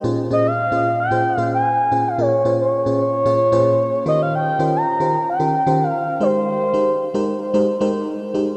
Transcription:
<<
  \new Staff \with { instrumentName = "Analog synth lead" } { \time 4/4 \key bes \dorian \tempo 4 = 112 r8 ees''16 f''4 g''4 aes''4 f''16 | des''8. des''2~ des''8. ees''16 f''16 | g''8. bes''4 g''4 f''8. c''8~ | c''4. r2 r8 | }
  \new Staff \with { instrumentName = "FM electric piano" } { \time 4/4 \key bes \dorian <bes, des' f' g' aes' c'' ees''>16 r16 <bes, des' f' aes' c''>16 r8 <bes, des' f' aes' c''>16 r8 <bes, des' f' aes' c''>16 r16 <bes, des' f' aes' c''>8 r8 <bes, des' f' aes' c''>16 r16 | <bes, des' f' aes' bes'>16 r16 <bes, des' f' aes' c''>16 r8 <bes, des' f' aes' c''>16 r8 <bes, des' f' aes' des''>16 r16 <bes, des' f' aes' c''>8 r8 <ees des' f' g' bes' c''>8~ | <ees des' f' g' bes' c''>16 r16 <ees des' f' g' bes' c''>16 r8 <ees des' f' g' bes' c''>16 r8 <ees des' f' g' bes' c''>16 r16 <ees des' f' g' bes' c''>8 r8 <aes ees' g' bes' c''>8~ | <aes ees' g' bes' c''>16 r16 <aes ees' g' bes' c''>16 r8 <aes ees' g' bes' c''>16 r8 <aes ees' g' bes' c''>16 r16 <aes ees' g' bes' c''>8 r8 <aes ees' g' bes' c''>16 r16 | }
>>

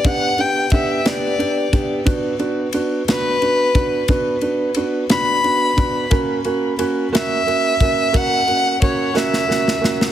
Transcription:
<<
  \new Staff \with { instrumentName = "Violin" } { \time 6/8 \key b \minor \tempo 4. = 59 fis''8 g''8 e''8 d''4 r8 | r4. b'4. | r4. b''4. | r4. e''4. |
fis''4 cis''8 e''4 r8 | }
  \new Staff \with { instrumentName = "Felt piano" } { \time 6/8 \key b \minor <b d' g'>8 <b d' g'>8 <b d' g'>8 <b d' g'>8 <b d' g'>8 <b d' g'>8 | <b d' fis'>8 <b d' fis'>8 <b d' fis'>8 <b d' fis'>8 <b d' fis'>8 <b d' fis'>8 | <b d' fis'>8 <b d' fis'>8 <b d' fis'>8 <b d' fis'>8 <b d' fis'>8 <b d' fis'>8 | <ais cis' fis'>8 <ais cis' fis'>8 <ais cis' fis'>8 <ais cis' fis'>8 <ais cis' fis'>8 <ais cis' fis'>8 |
<ais cis' fis'>8 <ais cis' fis'>8 <ais cis' fis'>8 <ais cis' fis'>8 <ais cis' fis'>8 <ais cis' fis'>8 | }
  \new DrumStaff \with { instrumentName = "Drums" } \drummode { \time 6/8 <bd cymr>8 cymr8 <bd cymr>8 <cymr sn>8 cymr8 <bd cymr>8 | <bd cymr>8 cymr8 cymr8 <cymr sn>8 cymr8 <bd cymr>8 | <bd cymr>8 cymr8 cymr8 <cymr sn>8 cymr8 <bd cymr>8 | <bd cymr>8 cymr8 cymr8 <cymr sn>8 cymr8 <bd cymr>8 |
<bd cymr>8 cymr8 <bd cymr>8 sn16 sn16 sn16 sn16 sn16 sn16 | }
>>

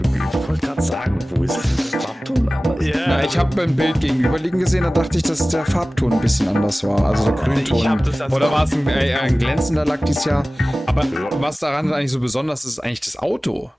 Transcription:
<<
  \new Staff \with { instrumentName = "Clean electric guitar" } { \time 4/4 \key c \mixolydian \tempo 4 = 104 r16 <e bes d' g'>16 r4 <e bes d' g'>16 r8. <e bes d' g'>16 r8 <e bes d' g'>16 r8 | r16 <e bes d' g'>16 r4 <e bes d' g'>16 r8. <e bes d' g'>16 r8 <e bes d' g'>16 r8 | r16 <e bes d' g'>16 r4 <e bes d' g'>16 r8. <e bes d' g'>16 r8 <e bes d' g'>16 r8 | r16 <e bes d' g'>16 r4 <e bes d' g'>16 r8. <e bes d' g'>16 r4 <e bes d' g'>16 |
r16 <e bes d' g'>16 r4 <e bes d' g'>16 r8 <e bes d' g'>16 r8. <e bes d' g'>16 r8 | }
  \new Staff \with { instrumentName = "Clav" } { \time 4/4 \key c \mixolydian c16 r16 <e bes d'>16 r8 <e bes d'>16 r16 c16 c16 r16 <e bes d'>16 <bes d'>16 r16 <e bes d'>16 r16 c16 | c16 r16 <e bes d'>16 <bes d'>16 r16 <e bes d'>16 r16 c16 c16 r16 <e bes d'>16 <bes d'>16 r16 <e bes d'>16 r16 c16 | c16 r16 <e bes d'>16 <bes d'>16 r16 <e bes d'>16 r16 c16 c16 r16 <e bes d'>16 <bes d'>16 r16 <e bes d'>16 r16 c16 | c16 r16 <e bes d'>16 <bes d'>16 r16 <e bes d'>16 r16 c16 c16 r16 <e bes d'>16 <bes d'>16 r16 <e bes d'>16 r16 c16 |
c16 r16 <e bes d'>16 <bes d'>16 r16 <e bes d'>16 r16 c16 c16 r16 <e bes d'>16 <bes d'>16 c16 r16 <e bes d'>16 <bes d'>16 | }
  \new Staff \with { instrumentName = "Fingered electric bass" } { \clef bass \time 4/4 \key c \mixolydian c,8 r16 ees,16 r16 e,16 r16 g,16 r16 c16 r16 c,16 r4 | c,8 r16 ees,16 r16 e,16 r16 c,16 r16 c16 r16 ees,16 r4 | c,8 r16 ees,16 r16 e,16 r16 g,16 r16 c16 r16 c,16 r4 | c,8 r16 ees,16 r16 e,16 r16 c,16 r16 c16 r16 ees,16 r8 e,16 r16 |
c,8 r16 ees,16 r16 e,16 r16 g,16 r16 c16 r16 c,16 r4 | }
  \new DrumStaff \with { instrumentName = "Drums" } \drummode { \time 4/4 <cymc hh bd>8 <hh bd>8 <hh sn>8 <hh sn>16 bd16 hh16 bd16 <hho sn>16 <hh bd>16 <hh sn>8 <hh sn>8 | <hh bd>8 <hh bd>8 <hh sn>8 hh16 bd16 hh16 sn16 hho16 <hh bd sn>16 <hh sn>16 <bd sn>16 hh8 | <hh bd>8 <hh bd>8 <hh sn>8 <hh sn>16 bd16 hh16 bd16 <hho sn>16 <hh bd>16 <hh sn>8 <hh sn>8 | <hh bd>8 <hh bd>8 <hh sn>8 hh16 bd16 hh16 sn16 hho16 <hh bd sn>16 <hh sn>16 <bd sn>16 hh16 hh16 |
<hh bd>8 <hh bd>8 <hh sn>8 <hh sn>16 bd16 hh16 bd16 <hho sn>16 <hh bd>16 <hh sn>8 <hh sn>8 | }
>>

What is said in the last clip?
Ich wollte gerade sagen, wo ist denn der Farbton anders? Ja, Na, ich also, habe beim Bild gegenüberliegen gesehen, da dachte ich, dass der Farbton ein bisschen anders war. Also der ah, Grünton. Also oder war es ein, äh, ein, glänzender Lack dieses Jahr? Aber so. was daran eigentlich so besonders ist, ist eigentlich das Auto.